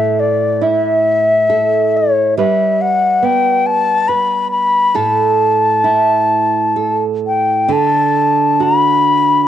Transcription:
0, 0, Header, 1, 3, 480
1, 0, Start_track
1, 0, Tempo, 886263
1, 814, Tempo, 865801
1, 1296, Time_signature, 3, 2, 24, 8
1, 3214, Tempo, 918836
1, 5115, End_track
2, 0, Start_track
2, 0, Title_t, "Flute"
2, 0, Program_c, 0, 73
2, 0, Note_on_c, 0, 76, 53
2, 107, Note_on_c, 0, 74, 53
2, 115, Note_off_c, 0, 76, 0
2, 342, Note_on_c, 0, 76, 68
2, 350, Note_off_c, 0, 74, 0
2, 1072, Note_on_c, 0, 73, 55
2, 1081, Note_off_c, 0, 76, 0
2, 1298, Note_off_c, 0, 73, 0
2, 1301, Note_on_c, 0, 76, 64
2, 1541, Note_on_c, 0, 78, 74
2, 1550, Note_off_c, 0, 76, 0
2, 1780, Note_on_c, 0, 79, 77
2, 1788, Note_off_c, 0, 78, 0
2, 2012, Note_on_c, 0, 81, 81
2, 2020, Note_off_c, 0, 79, 0
2, 2243, Note_on_c, 0, 83, 75
2, 2251, Note_off_c, 0, 81, 0
2, 2478, Note_off_c, 0, 83, 0
2, 2481, Note_on_c, 0, 83, 77
2, 2729, Note_on_c, 0, 81, 66
2, 2737, Note_off_c, 0, 83, 0
2, 3846, Note_off_c, 0, 81, 0
2, 3965, Note_on_c, 0, 79, 58
2, 4202, Note_on_c, 0, 81, 70
2, 4210, Note_off_c, 0, 79, 0
2, 4676, Note_on_c, 0, 83, 87
2, 4684, Note_off_c, 0, 81, 0
2, 5095, Note_off_c, 0, 83, 0
2, 5095, Note_on_c, 0, 83, 59
2, 5115, Note_off_c, 0, 83, 0
2, 5115, End_track
3, 0, Start_track
3, 0, Title_t, "Nylon-string guitar"
3, 0, Program_c, 1, 24
3, 0, Note_on_c, 1, 45, 53
3, 0, Note_on_c, 1, 69, 40
3, 333, Note_on_c, 1, 64, 40
3, 804, Note_off_c, 1, 69, 0
3, 810, Note_on_c, 1, 69, 44
3, 1293, Note_off_c, 1, 69, 0
3, 1298, Note_off_c, 1, 45, 0
3, 1298, Note_on_c, 1, 55, 53
3, 1302, Note_on_c, 1, 71, 46
3, 1342, Note_off_c, 1, 64, 0
3, 1769, Note_on_c, 1, 59, 44
3, 2242, Note_off_c, 1, 71, 0
3, 2248, Note_on_c, 1, 71, 45
3, 2722, Note_on_c, 1, 45, 60
3, 2724, Note_off_c, 1, 71, 0
3, 2726, Note_off_c, 1, 55, 0
3, 2726, Note_on_c, 1, 69, 50
3, 2773, Note_off_c, 1, 59, 0
3, 3218, Note_on_c, 1, 64, 42
3, 3697, Note_off_c, 1, 69, 0
3, 3699, Note_on_c, 1, 69, 40
3, 4182, Note_on_c, 1, 50, 54
3, 4185, Note_off_c, 1, 45, 0
3, 4235, Note_off_c, 1, 64, 0
3, 4660, Note_on_c, 1, 66, 39
3, 5115, Note_off_c, 1, 50, 0
3, 5115, Note_off_c, 1, 66, 0
3, 5115, Note_off_c, 1, 69, 0
3, 5115, End_track
0, 0, End_of_file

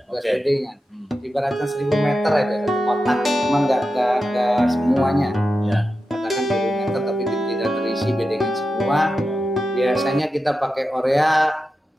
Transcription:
0, 0, Header, 1, 2, 480
1, 0, Start_track
1, 0, Tempo, 767263
1, 697, Time_signature, 12, 3, 24, 8
1, 6380, End_track
2, 0, Start_track
2, 0, Title_t, "Steel-string acoustic guitar"
2, 0, Program_c, 0, 25
2, 693, Note_on_c, 0, 40, 68
2, 943, Note_on_c, 0, 68, 44
2, 1128, Note_off_c, 0, 40, 0
2, 1199, Note_on_c, 0, 56, 55
2, 1429, Note_on_c, 0, 52, 52
2, 1662, Note_off_c, 0, 68, 0
2, 1673, Note_on_c, 0, 66, 57
2, 1857, Note_off_c, 0, 52, 0
2, 1911, Note_on_c, 0, 59, 51
2, 2033, Note_off_c, 0, 59, 0
2, 2033, Note_on_c, 0, 62, 43
2, 2144, Note_on_c, 0, 40, 72
2, 2387, Note_off_c, 0, 66, 0
2, 2390, Note_on_c, 0, 68, 55
2, 2575, Note_off_c, 0, 40, 0
2, 2629, Note_off_c, 0, 56, 0
2, 2636, Note_on_c, 0, 56, 53
2, 2865, Note_on_c, 0, 40, 63
2, 3102, Note_off_c, 0, 40, 0
2, 3104, Note_on_c, 0, 42, 55
2, 3340, Note_off_c, 0, 42, 0
2, 3343, Note_on_c, 0, 44, 51
2, 3557, Note_off_c, 0, 68, 0
2, 3560, Note_off_c, 0, 56, 0
2, 3578, Note_on_c, 0, 45, 69
2, 3582, Note_off_c, 0, 44, 0
2, 3588, Note_off_c, 0, 62, 0
2, 3820, Note_on_c, 0, 64, 47
2, 3941, Note_off_c, 0, 64, 0
2, 3941, Note_on_c, 0, 67, 46
2, 4011, Note_off_c, 0, 45, 0
2, 4067, Note_on_c, 0, 55, 49
2, 4300, Note_on_c, 0, 52, 53
2, 4540, Note_off_c, 0, 67, 0
2, 4544, Note_on_c, 0, 64, 54
2, 4732, Note_off_c, 0, 52, 0
2, 4784, Note_on_c, 0, 61, 56
2, 5013, Note_on_c, 0, 45, 62
2, 5254, Note_off_c, 0, 64, 0
2, 5257, Note_on_c, 0, 67, 53
2, 5447, Note_off_c, 0, 45, 0
2, 5498, Note_off_c, 0, 55, 0
2, 5506, Note_on_c, 0, 55, 53
2, 5743, Note_on_c, 0, 52, 66
2, 5976, Note_off_c, 0, 67, 0
2, 5982, Note_on_c, 0, 67, 54
2, 6171, Note_off_c, 0, 52, 0
2, 6218, Note_off_c, 0, 61, 0
2, 6225, Note_on_c, 0, 61, 51
2, 6380, Note_off_c, 0, 55, 0
2, 6380, Note_off_c, 0, 61, 0
2, 6380, Note_off_c, 0, 67, 0
2, 6380, End_track
0, 0, End_of_file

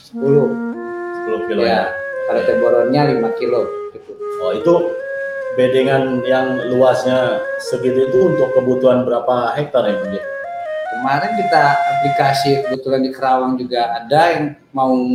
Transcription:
0, 0, Header, 1, 2, 480
1, 0, Start_track
1, 0, Tempo, 1138520
1, 50, Time_signature, 6, 3, 24, 8
1, 519, Tempo, 907716
1, 999, Tempo, 849858
1, 1479, Tempo, 809717
1, 4359, Tempo, 801068
1, 6279, Tempo, 782269
1, 7316, End_track
2, 0, Start_track
2, 0, Title_t, "Alto flute"
2, 0, Program_c, 0, 73
2, 54, Note_on_c, 0, 58, 72
2, 309, Note_on_c, 0, 65, 87
2, 315, Note_off_c, 0, 58, 0
2, 759, Note_on_c, 0, 73, 90
2, 767, Note_off_c, 0, 65, 0
2, 995, Note_on_c, 0, 72, 96
2, 1004, Note_off_c, 0, 73, 0
2, 1478, Note_off_c, 0, 72, 0
2, 1482, Note_on_c, 0, 70, 86
2, 1726, Note_on_c, 0, 68, 88
2, 1735, Note_off_c, 0, 70, 0
2, 2006, Note_off_c, 0, 68, 0
2, 2192, Note_on_c, 0, 68, 96
2, 2439, Note_on_c, 0, 70, 79
2, 2448, Note_off_c, 0, 68, 0
2, 2556, Note_on_c, 0, 72, 82
2, 2565, Note_off_c, 0, 70, 0
2, 2670, Note_on_c, 0, 73, 90
2, 2679, Note_off_c, 0, 72, 0
2, 2920, Note_on_c, 0, 72, 88
2, 2929, Note_off_c, 0, 73, 0
2, 3151, Note_on_c, 0, 70, 82
2, 3159, Note_off_c, 0, 72, 0
2, 3278, Note_on_c, 0, 72, 86
2, 3287, Note_off_c, 0, 70, 0
2, 3409, Note_on_c, 0, 73, 91
2, 3418, Note_off_c, 0, 72, 0
2, 3633, Note_on_c, 0, 75, 86
2, 3642, Note_off_c, 0, 73, 0
2, 3757, Note_on_c, 0, 73, 92
2, 3766, Note_off_c, 0, 75, 0
2, 3872, Note_on_c, 0, 72, 99
2, 3880, Note_off_c, 0, 73, 0
2, 4120, Note_on_c, 0, 73, 88
2, 4129, Note_off_c, 0, 72, 0
2, 4240, Note_off_c, 0, 73, 0
2, 4244, Note_on_c, 0, 70, 77
2, 4360, Note_on_c, 0, 72, 93
2, 4369, Note_off_c, 0, 70, 0
2, 5075, Note_off_c, 0, 72, 0
2, 5543, Note_on_c, 0, 72, 96
2, 5677, Note_on_c, 0, 75, 86
2, 5686, Note_off_c, 0, 72, 0
2, 5789, Note_on_c, 0, 73, 92
2, 5798, Note_off_c, 0, 75, 0
2, 5914, Note_on_c, 0, 77, 91
2, 5923, Note_off_c, 0, 73, 0
2, 6043, Note_on_c, 0, 75, 103
2, 6052, Note_off_c, 0, 77, 0
2, 6162, Note_on_c, 0, 78, 100
2, 6171, Note_off_c, 0, 75, 0
2, 6269, Note_on_c, 0, 77, 124
2, 6278, Note_off_c, 0, 78, 0
2, 7238, Note_off_c, 0, 77, 0
2, 7249, Note_on_c, 0, 75, 102
2, 7316, Note_off_c, 0, 75, 0
2, 7316, End_track
0, 0, End_of_file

